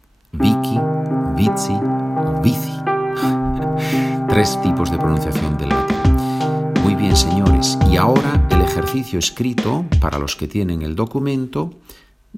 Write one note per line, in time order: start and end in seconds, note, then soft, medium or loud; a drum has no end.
0.40 1.09 C3 medium
0.76 2.15 D#3 medium
1.10 1.80 C3 medium
1.46 3.23 G3 medium
1.82 3.21 C3 medium
2.16 3.22 D#3 medium
2.87 3.22 G4 medium
3.22 3.91 C3 medium
3.59 4.97 D#3 medium
3.92 4.63 C3 medium
4.28 6.05 G3 medium
4.64 6.03 C3 medium
4.98 6.05 D#3 medium
5.35 snare medium
5.70 6.05 G4 medium
5.70 snare medium
5.90 snare medium
6.04 6.73 C3 medium
6.04 kick loud
6.04 closed hi-hat medium
6.40 7.79 D#3 medium
6.40 closed hi-hat medium
6.75 7.45 C3 medium
6.75 snare loud
6.75 closed hi-hat medium
7.10 8.87 G3 medium
7.10 kick medium
7.10 closed hi-hat medium
7.30 closed hi-hat soft
7.46 8.87 C3 medium
7.46 kick medium
7.46 closed hi-hat medium
7.66 closed hi-hat soft
7.81 8.87 D#3 medium
7.81 kick loud
7.81 closed hi-hat medium
8.16 snare loud
8.16 closed hi-hat medium
8.35 kick medium
8.51 8.87 G4 medium
8.51 kick medium
8.51 closed hi-hat medium
8.87 closed hi-hat medium
9.23 closed hi-hat medium
9.58 snare loud
9.58 closed hi-hat medium
9.92 kick medium
9.92 closed hi-hat medium
10.13 closed hi-hat medium
10.28 closed hi-hat medium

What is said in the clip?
vicky, vici o vici. Tres tipos de pronunciación del latín. Muy bien, señores. Y ahora el ejercicio escrito, para los que tienen el documento,